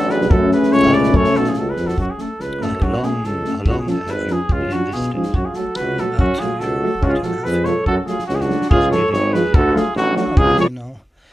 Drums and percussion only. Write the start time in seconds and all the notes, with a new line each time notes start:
0.10 snare
0.21 snare
0.31 kick
0.52 snare
0.63 snare
0.72 snare
0.82 snare
0.92 snare
1.03 snare
1.14 kick
1.24 snare
1.35 snare
1.45 snare
1.54 snare
1.77 snare
1.88 snare
1.98 kick
2.18 snare
2.40 snare
2.62 snare
2.82 kick
3.03 snare
3.24 snare
3.45 snare
3.66 kick
3.87 snare
4.07 snare
4.28 snare
4.49 kick
4.70 snare
4.91 snare
5.02 snare
5.23 snare
5.34 kick
5.54 snare
5.76 snare
5.98 snare
6.19 kick
6.40 snare
6.60 snare
7.03 kick
7.23 snare
7.45 snare
7.65 snare
7.86 kick
8.07 snare
8.19 snare
8.29 snare
8.41 snare
8.50 snare
8.62 snare
8.71 kick
8.92 snare
9.14 snare
9.35 snare
9.54 kick
9.76 snare
9.97 snare
10.17 snare
10.37 kick
10.57 snare